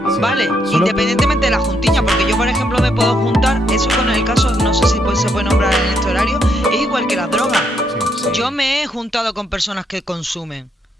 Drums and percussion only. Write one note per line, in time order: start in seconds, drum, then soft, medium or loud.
1.19 kick loud
1.19 closed hi-hat medium
1.64 closed hi-hat medium
1.87 kick loud
1.87 closed hi-hat medium
2.09 clap loud
2.09 closed hi-hat medium
2.32 closed hi-hat medium
2.55 closed hi-hat medium
2.78 kick loud
2.78 closed hi-hat medium
3.01 closed hi-hat medium
3.35 kick medium
3.46 closed hi-hat medium
3.69 closed hi-hat medium
3.91 clap loud
3.91 closed hi-hat medium
4.14 closed hi-hat medium
4.37 kick loud
4.37 closed hi-hat medium
4.43 closed hi-hat medium
4.48 closed hi-hat medium
4.54 closed hi-hat soft
4.60 closed hi-hat medium
4.82 kick loud
4.82 closed hi-hat medium
5.28 closed hi-hat loud
5.50 kick loud
5.50 closed hi-hat medium
5.73 clap loud
5.73 closed hi-hat medium
5.96 closed hi-hat medium
6.19 closed hi-hat medium
6.41 kick loud
6.41 closed hi-hat medium
6.64 closed hi-hat medium
7.10 closed hi-hat medium
7.33 closed hi-hat medium
7.38 closed hi-hat medium
7.44 closed hi-hat medium
7.50 closed hi-hat soft
7.55 clap loud
7.55 closed hi-hat medium
7.78 closed hi-hat medium
8.01 closed hi-hat medium
8.06 closed hi-hat medium
8.12 closed hi-hat medium
8.18 closed hi-hat medium
8.23 closed hi-hat medium